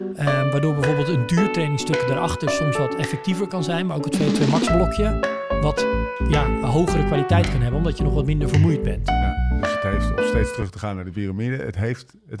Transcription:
Already playing: downlifter
0.27 B3 D4 A4 D5
0.70 B3 D4 A4
0.83 B4, finger snap
1.11 B3 D4 A4
1.37 B3 D4 F#4 A4
1.80 B3 D4 F#4
1.93 B4, finger snap
2.07 B3 D4 F#4
2.47 C#4 D4 F#4 D5
2.75 A4
2.90 C#4 D4 F#4
3.04 finger snap
3.31 C#4 D4 F#4
3.58 C#4 D4 F#4
4.00 C#4 D4 A4
4.14 snare
4.21 snare
4.27 C#4 D4 A4, snare
4.34 snare
4.41 snare
4.48 snare
4.55 snare
4.62 snare
4.67 A1 A3 C#4 G4 E5
4.96 A1
5.10 A3 C#4 G4
5.23 C#5, finger snap
5.50 G1 A3 C#4 G4 C#5
5.77 A3 C#4 G4 B4
5.93 A1
6.20 B1 A3 C#4 G4
6.33 A1 A4, finger snap
6.47 A3 C#4 G4
6.62 D1
6.88 G1 G3 B3 F#4 G4
7.15 F#4
7.30 G2 G3 B3 D4
7.44 G1, finger snap
7.72 G1 G3 B3 F#4
7.99 A1 G3 B3 F#4
8.27 G1
8.40 G3 B3 F#4
8.54 G2, finger snap
8.68 G3 B3 A4
8.82 G1
8.95 F#1
9.08 B1 A3 B3 D4 F#5
9.37 B1
9.51 A3 B3 D4
9.63 D5, finger snap
9.92 A1 A3 B3 D4
10.18 A3 B3 D4 B4
10.33 B1

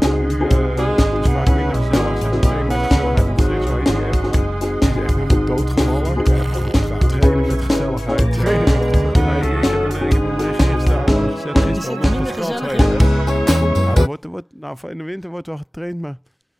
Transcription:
Already playing: G#2 C4 D#4 G#4 C5 D#5 F#5 G#5 C6
0.02 C#2 C4 D#4 F#4 G#4, snare, closed hi-hat
0.30 closed hi-hat
0.40 C4 D#4 F#4 G#4
0.51 C2, kick, closed hi-hat
0.77 G#3 C4 D#4 F#4 G#4, closed hi-hat
0.98 G#1, kick, snare, closed hi-hat
1.11 C4 D#4 F#4 G#4
1.25 C2 B3, kick, closed hi-hat
1.46 C#2 C#3 B3 C#4 E4 G#4 B4 C#5 E5 B5, kick, closed hi-hat
1.72 B1 G#3 G#4, closed hi-hat
1.93 G#1 G#3 B3 C#4 E4 F#4 G#4, snare, closed hi-hat
2.21 A1, closed hi-hat
2.31 B3 C#4 E4 F#4, snare
2.42 B1 G#3 B3 E4 G#4, kick, closed hi-hat
2.68 B3 C#4 E4 G#4 B4, closed hi-hat
2.91 C#2, kick, snare, closed hi-hat
3.03 B3 C#4 E4 B4
3.17 G1 G#3 G#4, kick, closed hi-hat
3.37 G#1 G#2 F#3 C4 D#4 F#4 G#4 D#5 F#5 C6, kick, closed hi-hat
3.66 C2 F#3, closed hi-hat
3.85 G#1 F#3 C4 D#4 F#4 G#4, snare, closed hi-hat
4.13 kick, closed hi-hat
4.23 C4 D#4 F#4 G#4, snare
4.33 F#1 G#3 C4 D#4 G#4, kick, closed hi-hat
4.61 C4 D#4 F#4 G#4, snare, closed hi-hat
4.82 G#1 G#3 C4 D#4 G#4, kick, snare, closed hi-hat
4.95 C4 D#4 F#4 G#4
5.09 G1, kick, closed hi-hat
5.29 G#1 G#2 C4 D#4 F#4 G#4, kick, closed hi-hat
5.58 C2, closed hi-hat
5.78 C#2 C4 D#4 F#4 G#4, snare, closed hi-hat
6.05 closed hi-hat
6.17 C4 D#4 F#4 G#4
6.26 C2, kick, closed hi-hat
6.54 F#4 C5, closed hi-hat
6.74 G#1 D#4 G#4, kick, snare, closed hi-hat
7.01 C2 C4 F#4, kick, closed hi-hat
7.22 C#2 C#3 C#4 E4 G#4 B4 C#5 E5 G#5 B5 C#6, kick, closed hi-hat
7.50 B1, closed hi-hat
7.70 G#1 C#4 E4 G#4 B4, snare, closed hi-hat
7.97 closed hi-hat
8.07 C#4 E4 G#4 C#5, snare
8.18 A#1 A#2 B4 D5 A#5 D6, kick, closed hi-hat
8.46 G#3 B3 D4 G#4 A#4, snare, closed hi-hat
8.67 B1, kick, snare, closed hi-hat
8.80 B3 D4 G#4 B4
8.94 D2, kick, closed hi-hat
9.15 D#2 D#3 B3 C#4 D#4 F#4 A4 B4 C#5 D#5 F#5 A5 D#6, kick, closed hi-hat
9.41 C#2 A3 C#4 F#4 A4, closed hi-hat
9.63 F#1 C#4 D#4 F#4 A4, snare, closed hi-hat
9.91 F#3 F#4, closed hi-hat
10.00 C#4 D#4 F#4 G#4
10.11 G#1 G#2 G#3 C4 D#4 G#4 C5 G#5, kick, closed hi-hat
10.37 C4 D#4 F#4 G#4, snare, closed hi-hat
10.59 C2, kick, snare, closed hi-hat
10.72 C4 D#4 F#4 G#4
10.87 F#3, kick, closed hi-hat
11.06 G#1 G#2 E3 G#3 C#4 E4 G#4 C#5 E5 E6, kick, snare, crash
11.55 G#1 E3 G#3 C#4 E4, kick, snare
11.83 F#3 C4 D#4 F#4
12.04 G#1 C5 D#5 F#5 D#6, kick, snare
12.52 C4 D#4 G#4
12.78 G#1 G#3 C4 D#4 G#4, kick, snare, crash
12.99 C#2 C#3 G#3 B3 C#4 E4 G#4 B4 E5 G#5 C#6, kick, crash, tambourine
13.26 G#3 B3 C#4 E4 G#4 C#5, ride, tambourine
13.48 E2, snare, clap, ride, tambourine
13.61 G#3 B3 C#4 E4 G#4
13.75 F#2, ride, tambourine
13.96 E2 E3 B3 D4 E4 F#4 G#4 B4 F#5 D6, kick, ride, tambourine

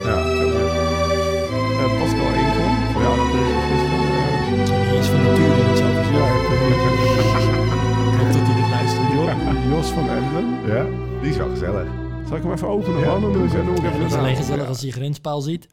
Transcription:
0.04 E2 B3 G4 E5 E6
0.53 D5 D6
1.49 A1 C4 E4 C5 C6
2.00 A4 A5
2.97 D2 F#4 B4 B5
3.47 A4 A5
4.46 G1 B3 G4 B4 G5
4.98 E4 E5
6.12 A1 C4 F#4 A4 C5 C6
6.66 F#4
7.18 E4
7.70 F#4 B4 B5
8.24 A4 A5
9.37 B1 B3 E4 G4 G5
11.09 F#4
11.66 E4
12.25 D#4
12.80 E1 E2 B4 E5
13.07 G5
13.34 A4 E5
13.61 G5
13.87 E5
14.12 G5
14.38 E1 E2 B3 G4 E5

